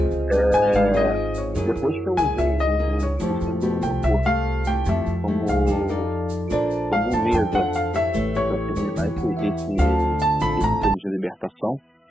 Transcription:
Already playing: C#2 C#3 C4 F4 G#4 C5 D#5
0.11 shaker
0.31 C4 F4 G#4, shaker
0.52 G#1 G#5, shaker
0.73 G#1 G#2 F5, shaker
0.93 C4 F4 G#4 D#5, shaker
1.13 F4 G#4 C5 D#5
1.34 C#5, shaker
1.53 F#2 F#3 A#3 E4 G#4 A#4, shaker
1.59 C#5
1.75 F#2, shaker
2.17 C#2 A#3 E4 G#4 G#5, shaker
2.38 C#2 C#3 E5, shaker
2.59 D#5, shaker
2.79 A#3 E4 G#4
3.00 C#5, shaker
3.18 F2 F3 A3 E4 F4 G4 A4, shaker
3.23 C5
3.41 F2, shaker
3.61 A3 E4 G4, shaker
3.82 C2 G5, shaker
4.03 C2 C3 E5, shaker
4.23 A3 G4 F5, shaker
4.65 A3 E4 G4 G5, shaker
4.85 F2 F3 A3 E4 G4 E5, shaker
5.06 F2, shaker
5.28 A3 E4 G4
5.47 C2 F5, shaker
5.65 F2 F3 D#4 G4 A4, shaker
5.69 D#4 A4 D5
5.88 D#4 A4 D5, shaker
6.29 shaker
6.48 A#1 A#3 D4 F4 A4 C5, shaker
6.52 C5 D5
6.70 shaker
6.93 F5
7.11 F2 D4 A4 C5 A5, shaker
7.32 F2 F3 G5, shaker
7.51 F2 D4 F4 A4 C5 F5, shaker
7.55 F#5
7.73 F5, shaker
7.93 E4 G4 C#5 E5, shaker
8.11 A1 A3 E4 G4 B4, shaker
8.17 C#5
8.35 E4 G4 C#5, shaker
8.76 E2 E4 G4 C#5, shaker
8.96 E2 E3, shaker
9.16 E2 F#5, shaker
9.37 E4 G4 C#5 E5
9.58 shaker
9.75 D2 D3 C4 F4 A4 F5, shaker
9.80 A4 C5 D5
9.99 shaker
10.19 A5, shaker
10.40 A1 C4 F4 A4 B5, shaker
10.60 A1 A2 A#5, shaker
10.81 A1 A5, shaker

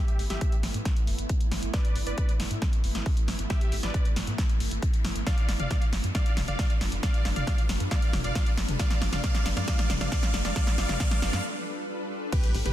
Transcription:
Already playing: A3 B3 E4 G4 E5, riser
0.08 closed hi-hat
0.19 A1, open hi-hat
0.30 A1 G4 E5, snare, closed hi-hat
0.41 kick, closed hi-hat
0.52 closed hi-hat
0.63 A1, snare, open hi-hat
0.74 A2, closed hi-hat
0.85 kick, snare, closed hi-hat
0.96 closed hi-hat
1.07 G1, open hi-hat
1.19 A1, closed hi-hat
1.29 kick, closed hi-hat
1.41 closed hi-hat
1.52 A1, snare, open hi-hat
1.63 A1, closed hi-hat
1.73 B4 D5, kick, snare, closed hi-hat
1.85 closed hi-hat
1.96 A1, open hi-hat
2.07 A1 B4 D5, closed hi-hat
2.18 kick, closed hi-hat
2.29 closed hi-hat
2.40 A1, snare, open hi-hat
2.51 A2, closed hi-hat
2.62 kick, snare, closed hi-hat
2.73 closed hi-hat
2.84 G1, open hi-hat
2.95 A1, snare, closed hi-hat
3.06 kick, open hi-hat
3.17 closed hi-hat
3.28 A1, snare, open hi-hat
3.39 A1, closed hi-hat
3.50 G4 E5, kick, snare, closed hi-hat
3.61 closed hi-hat
3.72 A1, open hi-hat
3.83 A1 B4 D5, snare, closed hi-hat
3.94 kick, closed hi-hat
4.05 closed hi-hat
4.16 A1, snare, open hi-hat
4.27 A2, closed hi-hat
4.38 kick, snare, closed hi-hat
4.49 closed hi-hat
4.60 A1, open hi-hat
4.71 A1, closed hi-hat
4.82 kick, closed hi-hat
4.93 closed hi-hat
5.04 A1, snare, open hi-hat
5.16 A1, closed hi-hat
5.27 G3 D4 F4 A4 B4 D5 F5, kick, snare, closed hi-hat
5.38 closed hi-hat
5.49 G1, snare, open hi-hat
5.60 G1 D5 F5, closed hi-hat, mid tom
5.71 kick, snare, closed hi-hat
5.82 closed hi-hat
5.93 G1, snare, open hi-hat
6.04 G2, closed hi-hat
6.15 D5 F5, kick, snare, closed hi-hat
6.26 closed hi-hat
6.37 F1, snare, open hi-hat, mid tom
6.48 G1 D5 F5, closed hi-hat, mid tom
6.59 kick, snare, open hi-hat
6.70 closed hi-hat
6.81 G1, snare, open hi-hat
6.92 G1, closed hi-hat
7.03 D5 F5, kick, snare, closed hi-hat
7.14 closed hi-hat
7.25 G1, snare, open hi-hat
7.36 G1 D5 F5, closed hi-hat, mid tom
7.47 kick, snare, closed hi-hat
7.58 closed hi-hat
7.69 G1, snare, open hi-hat
7.80 G2, closed hi-hat
7.91 D5 F5, kick, snare, closed hi-hat
8.02 closed hi-hat
8.13 F1, snare, open hi-hat, mid tom
8.24 G1 D5 F5, closed hi-hat
8.35 kick, snare, closed hi-hat
8.46 closed hi-hat
8.57 G1, snare, open hi-hat
8.68 G1, closed hi-hat, mid tom
8.79 D5 F5, kick, snare, closed hi-hat
8.90 snare, closed hi-hat
9.02 G1, snare, open hi-hat
9.13 G1 D5 F5, snare, closed hi-hat, mid tom
9.24 D5 F5, kick, snare, closed hi-hat
9.35 snare, closed hi-hat
9.46 G1, snare, open hi-hat
9.57 G2 D5 F5, snare, closed hi-hat
9.68 D5 F5, kick, snare, closed hi-hat
9.79 snare, closed hi-hat
9.90 F1, snare, open hi-hat, mid tom
10.01 G1 D5 F5, snare, closed hi-hat, mid tom
10.12 D5 F5, kick, snare, open hi-hat
10.23 snare, closed hi-hat
10.34 G1, snare, open hi-hat
10.45 G1 D5 F5, snare, closed hi-hat
10.56 D5 F5, kick, snare, closed hi-hat
10.67 snare, closed hi-hat
10.78 G1 D5 F5, snare, open hi-hat
10.89 G1, snare, closed hi-hat, mid tom
11.00 D5 F5, kick, snare, closed hi-hat
11.11 snare, closed hi-hat
11.22 G1 D5 F5, snare, open hi-hat
11.33 G2, snare, closed hi-hat
12.32 A3 B3 E4 G4 B4, kick, closed hi-hat, crash, impact
12.44 closed hi-hat
12.55 A1, open hi-hat
12.66 A1 G4 B4, closed hi-hat, mid tom

